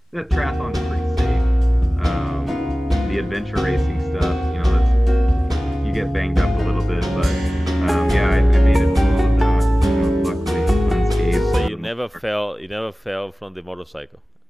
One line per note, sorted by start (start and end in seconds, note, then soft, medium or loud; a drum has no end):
0.31 0.71 D#2 medium
0.31 1.16 D#3 soft
0.31 0.59 A#3 soft
0.31 0.59 C4 soft
0.31 0.59 F#4 soft
0.31 kick soft
0.31 closed hi-hat soft
0.53 closed hi-hat soft
0.74 1.14 D#2 medium
0.74 1.14 A#3 soft
0.74 1.14 C4 soft
0.74 1.15 F#4 soft
0.74 cross-stick soft
0.74 closed hi-hat soft
0.95 kick soft
0.95 closed hi-hat soft
1.17 1.78 A#1 medium
1.17 2.02 A#2 soft
1.17 2.00 A#3 soft
1.17 2.01 C4 soft
1.17 2.01 F#4 medium
1.17 kick soft
1.17 cross-stick soft
1.17 closed hi-hat soft
1.39 closed hi-hat soft
1.61 closed hi-hat soft
1.82 2.03 D#2 medium
1.82 kick soft
1.82 closed hi-hat soft
2.03 2.44 C#2 medium
2.03 2.88 C#3 soft
2.03 2.32 B3 soft
2.03 2.32 D#4 soft
2.03 2.32 F4 soft
2.03 kick soft
2.03 cross-stick soft
2.03 closed hi-hat soft
2.26 closed hi-hat soft
2.46 2.87 C#2 medium
2.46 2.87 B3 soft
2.46 2.88 D#4 soft
2.46 2.88 F4 soft
2.46 closed hi-hat soft
2.69 kick soft
2.69 closed hi-hat soft
2.90 3.51 G#1 medium
2.90 3.75 G#2 medium
2.90 3.52 B3 soft
2.90 3.52 D#4 soft
2.90 3.52 F4 soft
2.90 kick soft
2.90 cross-stick soft
2.90 closed hi-hat soft
3.13 closed hi-hat soft
3.34 closed hi-hat soft
3.55 3.77 C#2 medium
3.55 4.17 A#3 soft
3.55 4.17 C4 medium
3.55 4.18 F#4 medium
3.55 kick soft
3.55 cross-stick medium
3.55 closed hi-hat soft
3.77 4.17 D#2 medium
3.77 4.61 D#3 soft
3.77 kick medium
3.77 closed hi-hat soft
3.99 closed hi-hat soft
4.20 4.60 D#2 medium
4.20 4.48 A#3 soft
4.20 4.49 C4 soft
4.20 4.49 F#4 medium
4.20 cross-stick soft
4.20 closed hi-hat soft
4.42 kick soft
4.42 closed hi-hat soft
4.63 5.24 A#1 medium
4.63 5.48 A#2 soft
4.63 4.92 A#3 medium
4.63 4.92 C4 soft
4.63 4.92 F#4 medium
4.63 kick soft
4.63 cross-stick soft
4.63 closed hi-hat soft
4.85 closed hi-hat soft
5.06 5.46 A#3 soft
5.06 5.46 C4 soft
5.06 5.47 F#4 medium
5.06 closed hi-hat soft
5.28 5.50 D#2 medium
5.28 kick soft
5.28 closed hi-hat soft
5.50 5.90 C#2 medium
5.50 6.34 C#3 soft
5.50 6.08 B3 soft
5.50 6.08 D#4 soft
5.50 6.08 F4 medium
5.50 kick medium
5.50 cross-stick soft
5.50 closed hi-hat soft
5.72 closed hi-hat soft
5.93 6.33 C#2 medium
5.93 closed hi-hat soft
6.15 kick soft
6.15 closed hi-hat soft
6.36 6.97 G#1 medium
6.36 7.20 G#2 soft
6.36 6.49 B3 soft
6.36 6.49 D#4 soft
6.36 6.49 F4 medium
6.36 kick medium
6.36 cross-stick medium
6.36 closed hi-hat soft
6.58 6.98 B3 soft
6.58 6.98 D#4 soft
6.58 6.99 F4 medium
6.58 closed hi-hat soft
6.80 closed hi-hat soft
7.01 7.21 C#2 medium
7.01 7.63 F#3 soft
7.01 7.63 C#4 soft
7.01 7.63 F4 medium
7.01 kick soft
7.01 cross-stick soft
7.01 closed hi-hat soft
7.22 8.05 D#2 medium
7.22 8.06 D#3 soft
7.22 kick medium
7.22 crash medium
7.22 shaker medium
7.45 closed hi-hat soft
7.45 shaker soft
7.66 8.06 F#3 soft
7.66 8.06 C#4 soft
7.66 8.07 F4 medium
7.66 cross-stick medium
7.66 closed hi-hat soft
7.87 8.75 G#4 medium
7.87 kick soft
7.87 closed hi-hat soft
7.87 shaker medium
8.09 8.29 A#1 medium
8.09 8.93 A#2 medium
8.09 8.49 F#3 medium
8.09 8.49 C#4 soft
8.09 8.49 F4 medium
8.09 kick soft
8.09 cross-stick soft
8.09 closed hi-hat soft
8.09 shaker medium
8.31 8.74 A#1 medium
8.31 closed hi-hat soft
8.31 shaker soft
8.52 8.92 F#3 medium
8.52 8.93 C#4 soft
8.52 8.93 F4 medium
8.52 closed hi-hat soft
8.74 8.94 D#2 medium
8.74 8.97 A#4 medium
8.74 kick soft
8.74 closed hi-hat soft
8.74 shaker medium
8.95 9.77 A1 medium
8.95 9.80 A2 soft
8.95 9.79 G3 soft
8.95 9.79 C#4 soft
8.95 9.79 D#4 medium
8.95 9.18 G4 medium
8.95 kick medium
8.95 cross-stick medium
8.95 closed hi-hat soft
8.95 shaker medium
9.17 9.25 F#4 medium
9.17 closed hi-hat soft
9.17 shaker soft
9.39 10.44 A4 medium
9.39 closed hi-hat soft
9.60 kick soft
9.60 closed hi-hat soft
9.60 shaker medium
9.81 10.01 E2 medium
9.81 10.66 E3 medium
9.81 10.25 G3 medium
9.81 10.25 C#4 medium
9.81 10.25 D#4 medium
9.81 kick soft
9.81 cross-stick medium
9.81 closed hi-hat soft
9.81 shaker medium
10.03 10.46 E2 medium
10.03 closed hi-hat soft
10.03 shaker soft
10.24 closed hi-hat soft
10.24 shaker medium
10.46 10.66 D#2 medium
10.46 11.08 B3 medium
10.46 11.08 F#4 soft
10.46 11.08 A#4 medium
10.46 kick soft
10.46 cross-stick medium
10.46 closed hi-hat soft
10.46 shaker medium
10.67 11.50 G#1 medium
10.67 11.52 G#3 soft
10.67 10.89 F#4 medium
10.67 kick medium
10.67 closed hi-hat soft
10.67 shaker medium
10.89 11.54 F#4 medium
10.89 closed hi-hat soft
10.89 shaker soft
11.10 cross-stick medium
11.10 closed hi-hat soft
11.10 shaker soft
11.32 11.68 B3 medium
11.32 11.68 F#4 medium
11.32 11.68 A#4 medium
11.32 kick soft
11.32 closed hi-hat soft
11.32 shaker medium
11.53 11.68 D#2 medium
11.53 11.68 D#3 medium
11.53 11.68 B4 medium
11.53 kick soft
11.53 cross-stick medium
11.53 closed hi-hat soft
11.53 shaker medium